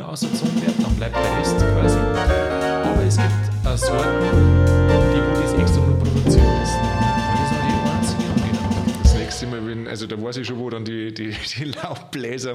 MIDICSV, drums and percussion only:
0, 0, Header, 1, 2, 480
1, 0, Start_track
1, 0, Key_signature, -2, "major"
1, 0, Tempo, 341686
1, 1257, Time_signature, 4, 2, 24, 8
1, 15880, End_track
2, 0, Start_track
2, 0, Title_t, "Drums"
2, 307, Note_on_c, 9, 38, 62
2, 447, Note_off_c, 9, 38, 0
2, 460, Note_on_c, 9, 38, 70
2, 600, Note_off_c, 9, 38, 0
2, 618, Note_on_c, 9, 38, 70
2, 758, Note_off_c, 9, 38, 0
2, 779, Note_on_c, 9, 38, 79
2, 920, Note_off_c, 9, 38, 0
2, 940, Note_on_c, 9, 38, 72
2, 1081, Note_off_c, 9, 38, 0
2, 1103, Note_on_c, 9, 38, 86
2, 1244, Note_off_c, 9, 38, 0
2, 1253, Note_on_c, 9, 46, 46
2, 1262, Note_on_c, 9, 36, 31
2, 1394, Note_off_c, 9, 46, 0
2, 1402, Note_off_c, 9, 36, 0
2, 1730, Note_on_c, 9, 42, 51
2, 1871, Note_off_c, 9, 42, 0
2, 2041, Note_on_c, 9, 46, 40
2, 2182, Note_off_c, 9, 46, 0
2, 2215, Note_on_c, 9, 46, 40
2, 2221, Note_on_c, 9, 36, 29
2, 2356, Note_off_c, 9, 46, 0
2, 2362, Note_off_c, 9, 36, 0
2, 2688, Note_on_c, 9, 42, 50
2, 2829, Note_off_c, 9, 42, 0
2, 3000, Note_on_c, 9, 46, 36
2, 3141, Note_off_c, 9, 46, 0
2, 3175, Note_on_c, 9, 46, 45
2, 3182, Note_on_c, 9, 36, 35
2, 3315, Note_off_c, 9, 46, 0
2, 3322, Note_off_c, 9, 36, 0
2, 3666, Note_on_c, 9, 42, 50
2, 3807, Note_off_c, 9, 42, 0
2, 3979, Note_on_c, 9, 46, 40
2, 4119, Note_off_c, 9, 46, 0
2, 4151, Note_on_c, 9, 36, 33
2, 4155, Note_on_c, 9, 46, 41
2, 4291, Note_off_c, 9, 36, 0
2, 4295, Note_off_c, 9, 46, 0
2, 4466, Note_on_c, 9, 38, 45
2, 4607, Note_off_c, 9, 38, 0
2, 4631, Note_on_c, 9, 42, 49
2, 4771, Note_off_c, 9, 42, 0
2, 4935, Note_on_c, 9, 46, 35
2, 5076, Note_off_c, 9, 46, 0
2, 5107, Note_on_c, 9, 46, 47
2, 5114, Note_on_c, 9, 36, 36
2, 5247, Note_off_c, 9, 46, 0
2, 5255, Note_off_c, 9, 36, 0
2, 5594, Note_on_c, 9, 42, 49
2, 5735, Note_off_c, 9, 42, 0
2, 5909, Note_on_c, 9, 46, 40
2, 6049, Note_off_c, 9, 46, 0
2, 6077, Note_on_c, 9, 36, 29
2, 6081, Note_on_c, 9, 46, 43
2, 6217, Note_off_c, 9, 36, 0
2, 6222, Note_off_c, 9, 46, 0
2, 6554, Note_on_c, 9, 42, 51
2, 6694, Note_off_c, 9, 42, 0
2, 6860, Note_on_c, 9, 46, 38
2, 7001, Note_off_c, 9, 46, 0
2, 7030, Note_on_c, 9, 46, 48
2, 7034, Note_on_c, 9, 36, 32
2, 7170, Note_off_c, 9, 46, 0
2, 7174, Note_off_c, 9, 36, 0
2, 7510, Note_on_c, 9, 42, 54
2, 7651, Note_off_c, 9, 42, 0
2, 7819, Note_on_c, 9, 46, 38
2, 7959, Note_off_c, 9, 46, 0
2, 7987, Note_on_c, 9, 46, 40
2, 7991, Note_on_c, 9, 36, 33
2, 8127, Note_off_c, 9, 46, 0
2, 8132, Note_off_c, 9, 36, 0
2, 8479, Note_on_c, 9, 38, 45
2, 8619, Note_off_c, 9, 38, 0
2, 8641, Note_on_c, 9, 38, 51
2, 8782, Note_off_c, 9, 38, 0
2, 8800, Note_on_c, 9, 47, 76
2, 8941, Note_off_c, 9, 47, 0
2, 8955, Note_on_c, 9, 36, 96
2, 8959, Note_on_c, 9, 49, 90
2, 9095, Note_off_c, 9, 36, 0
2, 9099, Note_off_c, 9, 49, 0
2, 9272, Note_on_c, 9, 43, 39
2, 9356, Note_on_c, 9, 38, 39
2, 9412, Note_off_c, 9, 43, 0
2, 9440, Note_on_c, 9, 43, 47
2, 9496, Note_off_c, 9, 38, 0
2, 9580, Note_off_c, 9, 43, 0
2, 9584, Note_on_c, 9, 38, 48
2, 9724, Note_off_c, 9, 38, 0
2, 9741, Note_on_c, 9, 43, 50
2, 9837, Note_on_c, 9, 38, 56
2, 9881, Note_off_c, 9, 43, 0
2, 9916, Note_on_c, 9, 43, 48
2, 9977, Note_off_c, 9, 38, 0
2, 10057, Note_off_c, 9, 43, 0
2, 10067, Note_on_c, 9, 38, 54
2, 10207, Note_off_c, 9, 38, 0
2, 10224, Note_on_c, 9, 43, 56
2, 10312, Note_on_c, 9, 38, 56
2, 10364, Note_off_c, 9, 43, 0
2, 10388, Note_on_c, 9, 43, 54
2, 10453, Note_off_c, 9, 38, 0
2, 10529, Note_off_c, 9, 43, 0
2, 10546, Note_on_c, 9, 38, 55
2, 10686, Note_off_c, 9, 38, 0
2, 10701, Note_on_c, 9, 43, 58
2, 10790, Note_on_c, 9, 38, 62
2, 10842, Note_off_c, 9, 43, 0
2, 10864, Note_on_c, 9, 43, 69
2, 10930, Note_off_c, 9, 38, 0
2, 11005, Note_off_c, 9, 43, 0
2, 11020, Note_on_c, 9, 38, 70
2, 11160, Note_off_c, 9, 38, 0
2, 11166, Note_on_c, 9, 43, 64
2, 11256, Note_on_c, 9, 38, 62
2, 11306, Note_off_c, 9, 43, 0
2, 11342, Note_on_c, 9, 43, 68
2, 11396, Note_off_c, 9, 38, 0
2, 11482, Note_off_c, 9, 43, 0
2, 11498, Note_on_c, 9, 38, 71
2, 11638, Note_off_c, 9, 38, 0
2, 11655, Note_on_c, 9, 43, 69
2, 11744, Note_on_c, 9, 38, 80
2, 11796, Note_off_c, 9, 43, 0
2, 11829, Note_on_c, 9, 43, 74
2, 11884, Note_off_c, 9, 38, 0
2, 11970, Note_off_c, 9, 43, 0
2, 11974, Note_on_c, 9, 38, 73
2, 12115, Note_off_c, 9, 38, 0
2, 12136, Note_on_c, 9, 43, 84
2, 12222, Note_on_c, 9, 38, 73
2, 12277, Note_off_c, 9, 43, 0
2, 12312, Note_on_c, 9, 43, 85
2, 12362, Note_off_c, 9, 38, 0
2, 12452, Note_off_c, 9, 43, 0
2, 12456, Note_on_c, 9, 38, 76
2, 12596, Note_off_c, 9, 38, 0
2, 12710, Note_on_c, 9, 36, 97
2, 12714, Note_on_c, 9, 49, 88
2, 12851, Note_off_c, 9, 36, 0
2, 12854, Note_off_c, 9, 49, 0
2, 15880, End_track
0, 0, End_of_file